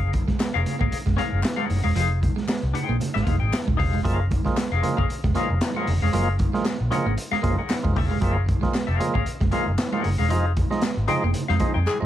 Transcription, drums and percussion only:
0.13 kick medium
0.13 closed hi-hat medium
0.13 muted conga soft
0.13 high conga medium
0.28 kick medium
0.28 snare soft
0.39 snare loud
0.39 clap medium
0.39 closed hi-hat medium
0.66 closed hi-hat medium
0.66 muted conga soft
0.66 low conga medium
0.81 kick medium
0.92 closed hi-hat loud
0.92 muted conga soft
1.07 kick loud
1.07 snare soft
1.18 snare soft
1.18 closed hi-hat medium
1.18 high conga medium
1.43 snare loud
1.43 clap loud
1.43 closed hi-hat loud
1.43 high conga medium
1.57 high conga medium
1.70 open hi-hat medium
1.70 muted conga soft
1.70 low conga medium
1.95 closed hi-hat loud
1.95 muted conga soft
2.23 kick medium
2.23 closed hi-hat medium
2.23 muted conga soft
2.23 high conga medium
2.37 snare soft
2.48 snare loud
2.48 clap medium
2.48 closed hi-hat medium
2.75 closed hi-hat medium
2.75 muted conga soft
2.75 low conga medium
3.00 closed hi-hat medium
3.00 low conga medium
3.16 snare soft
3.27 kick medium
3.27 snare soft
3.27 closed hi-hat medium
3.27 high conga medium
3.52 snare loud
3.52 clap medium
3.52 closed hi-hat loud
3.52 high conga medium
3.67 kick medium
3.67 high conga medium
3.79 kick loud
3.79 open hi-hat medium
3.79 muted conga soft
3.79 low conga medium
4.04 kick loud
4.04 closed hi-hat loud
4.04 muted conga soft
4.31 kick loud
4.31 closed hi-hat medium
4.31 muted conga soft
4.31 high conga loud
4.46 kick medium
4.46 snare soft
4.57 snare loud
4.57 clap medium
4.57 closed hi-hat medium
4.83 closed hi-hat medium
4.83 muted conga soft
4.83 low conga medium
4.98 kick medium
5.10 closed hi-hat medium
5.24 kick loud
5.24 snare soft
5.35 snare soft
5.35 closed hi-hat medium
5.35 high conga medium
5.61 snare loud
5.61 clap loud
5.61 closed hi-hat loud
5.61 muted conga soft
5.61 high conga medium
5.74 high conga medium
5.87 open hi-hat medium
5.87 low conga medium
6.13 closed hi-hat loud
6.13 muted conga soft
6.39 kick medium
6.39 closed hi-hat medium
6.39 muted conga soft
6.39 high conga medium
6.54 snare soft
6.64 snare loud
6.64 clap loud
6.64 closed hi-hat medium
6.64 muted conga soft
6.92 closed hi-hat medium
6.92 low conga medium
7.18 closed hi-hat loud
7.18 muted conga soft
7.33 snare soft
7.44 kick medium
7.44 snare soft
7.44 closed hi-hat medium
7.44 muted conga soft
7.44 high conga medium
7.70 snare loud
7.70 clap loud
7.70 closed hi-hat loud
7.70 muted conga soft
7.70 high conga medium
7.85 kick loud
7.85 high conga medium
7.96 kick loud
7.96 open hi-hat medium
7.96 muted conga soft
7.96 low conga medium
8.22 kick loud
8.22 closed hi-hat loud
8.49 kick loud
8.49 closed hi-hat medium
8.49 high conga loud
8.63 kick medium
8.63 snare soft
8.74 snare loud
8.74 clap medium
8.74 closed hi-hat medium
9.01 closed hi-hat medium
9.01 low conga medium
9.15 kick medium
9.26 closed hi-hat medium
9.41 kick loud
9.41 snare soft
9.52 snare soft
9.52 closed hi-hat medium
9.52 muted conga soft
9.52 high conga medium
9.78 snare loud
9.78 clap loud
9.78 closed hi-hat loud
9.78 high conga medium
9.92 high conga medium
10.04 open hi-hat medium
10.04 low conga medium
10.30 closed hi-hat loud
10.30 muted conga soft
10.57 kick medium
10.57 closed hi-hat medium
10.57 muted conga soft
10.57 high conga medium
10.71 snare soft
10.82 snare loud
10.82 clap loud
10.82 closed hi-hat medium
10.82 muted conga soft
11.08 closed hi-hat medium
11.08 muted conga soft
11.08 low conga medium
11.34 closed hi-hat loud
11.34 muted conga soft
11.34 low conga medium
11.49 snare soft
11.60 kick medium
11.60 snare soft
11.60 closed hi-hat medium
11.60 muted conga soft
11.60 high conga medium
11.86 clap medium
11.86 muted conga soft
11.86 high conga medium
12.00 high conga medium

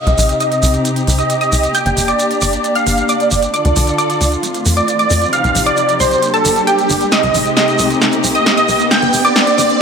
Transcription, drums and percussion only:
0.07 closed hi-hat medium
0.07 shekere soft
0.18 open hi-hat loud
0.18 shekere loud
0.29 closed hi-hat medium
0.29 shekere soft
0.40 closed hi-hat medium
0.40 shekere soft
0.52 closed hi-hat soft
0.52 shekere soft
0.63 open hi-hat medium
0.63 shekere medium
0.73 closed hi-hat medium
0.73 shekere soft
0.85 closed hi-hat medium
0.85 shekere soft
0.96 closed hi-hat medium
0.96 shekere soft
1.07 open hi-hat loud
1.07 shekere medium
1.19 closed hi-hat medium
1.19 shekere soft
1.30 closed hi-hat medium
1.30 shekere soft
1.41 closed hi-hat medium
1.41 shekere soft
1.52 open hi-hat medium
1.52 shekere medium
1.63 closed hi-hat medium
1.63 shekere soft
1.75 closed hi-hat medium
1.75 shekere medium
1.86 closed hi-hat medium
1.86 shekere soft
1.97 open hi-hat loud
1.97 shekere medium
2.08 closed hi-hat medium
2.08 shekere soft
2.19 closed hi-hat medium
2.19 shekere medium
2.31 closed hi-hat medium
2.31 shekere soft
2.41 open hi-hat medium
2.41 shekere loud
2.53 closed hi-hat medium
2.53 shekere soft
2.64 closed hi-hat medium
2.64 shekere medium
2.75 closed hi-hat medium
2.75 shekere soft
2.87 open hi-hat loud
2.87 shekere medium
2.98 closed hi-hat medium
2.98 shekere soft
3.09 closed hi-hat medium
3.09 shekere soft
3.20 closed hi-hat medium
3.20 shekere soft
3.31 open hi-hat medium
3.31 shekere medium
3.43 closed hi-hat medium
3.43 shekere soft
3.54 closed hi-hat medium
3.54 shekere medium
3.65 closed hi-hat medium
3.65 shekere soft
3.76 open hi-hat loud
3.76 shekere medium
3.87 closed hi-hat medium
3.87 shekere soft
3.98 closed hi-hat medium
3.98 shekere medium
4.10 closed hi-hat soft
4.10 shekere soft
4.21 open hi-hat medium
4.21 shekere medium
4.32 closed hi-hat soft
4.32 shekere soft
4.43 closed hi-hat medium
4.43 shekere medium
4.54 closed hi-hat medium
4.54 shekere soft
4.66 open hi-hat loud
4.66 shekere medium
4.77 closed hi-hat medium
4.77 shekere soft
4.88 closed hi-hat medium
4.88 shekere medium
4.99 closed hi-hat soft
4.99 shekere soft
5.10 open hi-hat medium
5.10 shekere medium
5.22 closed hi-hat medium
5.22 shekere soft
5.33 closed hi-hat medium
5.33 shekere medium
5.44 closed hi-hat soft
5.44 shekere soft
5.55 open hi-hat loud
5.55 shekere medium
5.66 closed hi-hat soft
5.66 shekere soft
5.77 closed hi-hat medium
5.77 shekere soft
5.89 closed hi-hat soft
5.89 shekere soft
6.00 open hi-hat medium
6.00 shekere medium
6.11 closed hi-hat medium
6.11 shekere soft
6.22 closed hi-hat medium
6.22 shekere medium
6.34 closed hi-hat soft
6.34 shekere soft
6.45 open hi-hat loud
6.45 shekere medium
6.56 closed hi-hat medium
6.56 shekere soft
6.67 closed hi-hat medium
6.67 shekere medium
6.79 closed hi-hat soft
6.79 shekere soft
6.90 open hi-hat medium
6.90 shekere loud
7.01 closed hi-hat soft
7.01 shekere soft
7.12 snare medium
7.12 closed hi-hat medium
7.12 shekere medium
7.23 closed hi-hat soft
7.23 shekere soft
7.34 open hi-hat loud
7.34 shekere medium
7.46 closed hi-hat soft
7.46 shekere soft
7.57 snare medium
7.57 closed hi-hat medium
7.57 shekere medium
7.68 closed hi-hat soft
7.68 shekere soft
7.79 open hi-hat medium
7.79 shekere medium
7.90 closed hi-hat medium
7.90 shekere soft
8.01 snare medium
8.01 closed hi-hat medium
8.01 shekere medium
8.12 closed hi-hat medium
8.12 shekere soft
8.24 open hi-hat loud
8.24 shekere medium
8.35 closed hi-hat medium
8.35 shekere soft
8.46 snare medium
8.46 closed hi-hat medium
8.46 shekere medium
8.57 closed hi-hat soft
8.57 shekere soft
8.68 open hi-hat medium
8.68 shekere medium
8.80 closed hi-hat medium
8.80 shekere soft
8.91 snare medium
8.91 closed hi-hat medium
8.91 shekere soft
9.02 closed hi-hat medium
9.02 shekere soft
9.13 open hi-hat loud
9.13 shekere medium
9.25 closed hi-hat medium
9.25 shekere soft
9.36 snare medium
9.36 closed hi-hat medium
9.36 shekere medium
9.47 closed hi-hat medium
9.47 shekere soft
9.58 open hi-hat medium
9.58 shekere loud
9.69 closed hi-hat medium
9.69 shekere soft

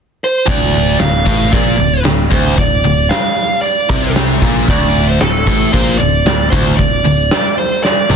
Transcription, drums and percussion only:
0.48 kick loud
0.48 open hi-hat medium
0.74 open hi-hat medium
1.00 snare loud
1.00 open hi-hat medium
1.26 kick loud
1.26 open hi-hat medium
1.52 kick loud
1.52 open hi-hat medium
1.79 open hi-hat medium
2.05 snare loud
2.05 open hi-hat medium
2.31 kick medium
2.31 open hi-hat medium
2.57 kick medium
2.57 open hi-hat medium
2.84 open hi-hat medium
3.10 snare loud
3.10 open hi-hat medium
3.36 open hi-hat medium
3.63 open hi-hat medium
3.89 kick loud
3.89 open hi-hat soft
4.16 snare loud
4.16 open hi-hat medium
4.42 kick medium
4.42 open hi-hat soft
4.68 kick loud
4.68 open hi-hat medium
4.95 open hi-hat soft
5.21 snare loud
5.21 open hi-hat medium
5.47 kick loud
5.47 open hi-hat medium
5.73 kick loud
5.73 open hi-hat medium
5.99 open hi-hat medium
6.26 snare loud
6.26 open hi-hat medium
6.53 kick medium
6.53 open hi-hat soft
6.79 kick medium
6.79 open hi-hat medium
7.06 open hi-hat medium
7.31 snare loud
7.31 open hi-hat medium
7.58 open hi-hat medium
7.85 snare medium
8.10 high tom medium

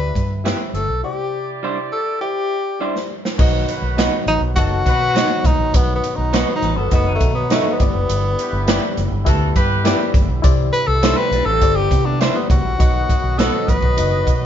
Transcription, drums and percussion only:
0.15 kick medium
0.15 closed hi-hat medium
0.46 snare medium
0.46 closed hi-hat medium
0.75 closed hi-hat medium
2.96 snare medium
3.25 snare medium
3.39 kick loud
3.39 crash medium
3.69 closed hi-hat medium
3.98 snare loud
3.98 closed hi-hat medium
3.98 muted conga soft
3.98 high conga medium
4.14 muted conga soft
4.27 closed hi-hat medium
4.27 low conga medium
4.56 kick medium
4.56 closed hi-hat medium
4.70 muted conga soft
4.85 kick medium
4.85 closed hi-hat medium
4.85 high conga soft
5.14 snare loud
5.14 closed hi-hat medium
5.14 muted conga soft
5.29 muted conga soft
5.29 high conga medium
5.44 kick loud
5.44 closed hi-hat medium
5.44 high conga medium
5.44 low conga medium
5.74 kick loud
5.74 closed hi-hat loud
5.74 muted conga soft
5.90 muted conga soft
6.04 closed hi-hat medium
6.33 snare loud
6.33 closed hi-hat medium
6.33 muted conga soft
6.33 high conga medium
6.48 muted conga soft
6.62 closed hi-hat medium
6.62 low conga medium
6.91 kick medium
6.91 closed hi-hat medium
7.20 kick medium
7.20 closed hi-hat medium
7.20 high conga soft
7.49 snare loud
7.49 closed hi-hat medium
7.49 muted conga soft
7.64 muted conga soft
7.64 high conga medium
7.80 kick medium
7.80 closed hi-hat medium
7.80 high conga medium
7.80 low conga medium
8.09 closed hi-hat loud
8.09 muted conga soft
8.24 muted conga soft
8.39 closed hi-hat medium
8.68 snare loud
8.68 closed hi-hat medium
8.68 muted conga soft
8.68 high conga medium
8.83 muted conga soft
8.97 closed hi-hat medium
8.97 low conga medium
9.26 kick medium
9.26 closed hi-hat medium
9.55 kick medium
9.55 closed hi-hat medium
9.55 high conga soft
9.85 snare loud
9.85 closed hi-hat medium
9.99 muted conga soft
9.99 high conga medium
10.14 kick loud
10.14 closed hi-hat medium
10.14 high conga medium
10.14 low conga medium
10.44 kick loud
10.44 closed hi-hat loud
10.74 closed hi-hat medium
11.03 snare loud
11.03 closed hi-hat loud
11.03 muted conga soft
11.03 high conga medium
11.19 muted conga soft
11.32 closed hi-hat medium
11.32 low conga medium
11.61 kick medium
11.61 closed hi-hat medium
11.91 kick medium
11.91 closed hi-hat medium
11.91 high conga soft
12.21 snare loud
12.21 closed hi-hat medium
12.34 muted conga soft
12.34 high conga medium
12.50 kick loud
12.50 closed hi-hat medium
12.50 high conga medium
12.50 low conga medium
12.80 kick loud
12.80 closed hi-hat medium
12.94 muted conga soft
13.10 kick medium
13.10 closed hi-hat medium
13.38 snare loud
13.38 closed hi-hat medium
13.38 muted conga soft
13.38 high conga medium
13.54 muted conga soft
13.68 kick medium
13.68 closed hi-hat medium
13.68 low conga medium
13.83 kick medium
13.98 closed hi-hat loud
14.11 muted conga soft
14.27 kick medium
14.27 closed hi-hat medium

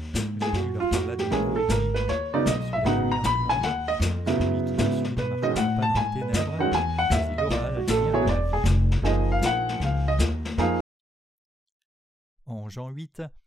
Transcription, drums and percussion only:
0.15 snare medium
0.15 hi-hat pedal medium
0.40 snare soft
0.54 brush sweep soft
0.54 snare soft
0.92 snare medium
0.92 hi-hat pedal medium
1.18 snare soft
1.31 brush sweep soft
1.31 snare soft
1.69 snare medium
1.69 hi-hat pedal medium
1.96 snare soft
2.08 brush sweep soft
2.08 snare soft
2.46 snare medium
2.46 hi-hat pedal soft
2.85 brush sweep medium
2.85 snare soft
3.24 snare medium
3.24 hi-hat pedal medium
3.50 snare soft
3.63 brush sweep medium
3.63 snare soft
4.01 snare medium
4.01 hi-hat pedal medium
4.27 snare soft
4.40 brush sweep soft
4.40 snare soft
4.78 snare medium
4.78 hi-hat pedal medium
5.04 snare soft
5.18 brush sweep soft
5.18 snare soft
5.56 snare medium
5.56 hi-hat pedal medium
5.95 brush sweep soft
5.95 snare soft
6.34 snare medium
6.34 hi-hat pedal medium
6.73 brush sweep medium
6.73 snare soft
7.11 snare medium
7.11 hi-hat pedal medium
7.50 brush sweep medium
7.50 snare soft
7.87 snare medium
7.87 hi-hat pedal medium
8.27 brush sweep soft
8.27 snare soft
8.65 snare medium
8.65 hi-hat pedal medium
8.91 snare soft
9.04 brush sweep soft
9.04 snare soft
9.42 snare medium
9.42 hi-hat pedal medium
9.69 snare soft
9.81 brush sweep medium
9.81 snare soft
10.19 snare medium
10.19 hi-hat pedal medium
10.45 snare soft
10.58 brush sweep soft
10.58 snare soft

